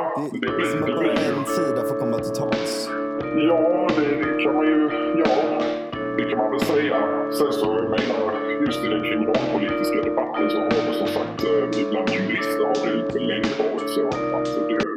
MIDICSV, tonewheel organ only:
0, 0, Header, 1, 2, 480
1, 0, Start_track
1, 0, Tempo, 681818
1, 337, Time_signature, 4, 2, 24, 8
1, 10441, End_track
2, 0, Start_track
2, 0, Title_t, "Tonewheel organ"
2, 0, Program_c, 0, 16
2, 338, Note_on_c, 0, 73, 69
2, 339, Note_on_c, 0, 50, 77
2, 339, Note_on_c, 0, 57, 65
2, 339, Note_on_c, 0, 64, 84
2, 2238, Note_off_c, 0, 73, 0
2, 2239, Note_off_c, 0, 50, 0
2, 2239, Note_off_c, 0, 57, 0
2, 2239, Note_off_c, 0, 64, 0
2, 2246, Note_on_c, 0, 58, 64
2, 2247, Note_on_c, 0, 51, 73
2, 2247, Note_on_c, 0, 65, 81
2, 2247, Note_on_c, 0, 74, 68
2, 4152, Note_off_c, 0, 58, 0
2, 4153, Note_off_c, 0, 51, 0
2, 4153, Note_off_c, 0, 65, 0
2, 4153, Note_off_c, 0, 74, 0
2, 4169, Note_on_c, 0, 50, 75
2, 4170, Note_on_c, 0, 57, 62
2, 4170, Note_on_c, 0, 64, 80
2, 4170, Note_on_c, 0, 73, 62
2, 6074, Note_off_c, 0, 50, 0
2, 6074, Note_off_c, 0, 57, 0
2, 6074, Note_off_c, 0, 64, 0
2, 6074, Note_off_c, 0, 73, 0
2, 6100, Note_on_c, 0, 51, 73
2, 6100, Note_on_c, 0, 65, 78
2, 6101, Note_on_c, 0, 58, 68
2, 6101, Note_on_c, 0, 74, 74
2, 7999, Note_off_c, 0, 51, 0
2, 7999, Note_off_c, 0, 65, 0
2, 8000, Note_off_c, 0, 58, 0
2, 8000, Note_off_c, 0, 74, 0
2, 8021, Note_on_c, 0, 50, 74
2, 8021, Note_on_c, 0, 57, 61
2, 8021, Note_on_c, 0, 64, 80
2, 8021, Note_on_c, 0, 73, 66
2, 9920, Note_off_c, 0, 50, 0
2, 9920, Note_off_c, 0, 57, 0
2, 9920, Note_off_c, 0, 64, 0
2, 9920, Note_off_c, 0, 73, 0
2, 9927, Note_on_c, 0, 65, 80
2, 9928, Note_on_c, 0, 51, 75
2, 9928, Note_on_c, 0, 74, 68
2, 9929, Note_on_c, 0, 58, 65
2, 10441, Note_off_c, 0, 51, 0
2, 10441, Note_off_c, 0, 58, 0
2, 10441, Note_off_c, 0, 65, 0
2, 10441, Note_off_c, 0, 74, 0
2, 10441, End_track
0, 0, End_of_file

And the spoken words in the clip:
Det, det, blir, som att det bara blir en sida får komma till tals. Ja, det, det kan man ju... Ja, det kan man väl säga. Sen så jag menar just i den kriminalpolitiska debatten så har det som sagt eh, bland jurister har det länge varit så att, att det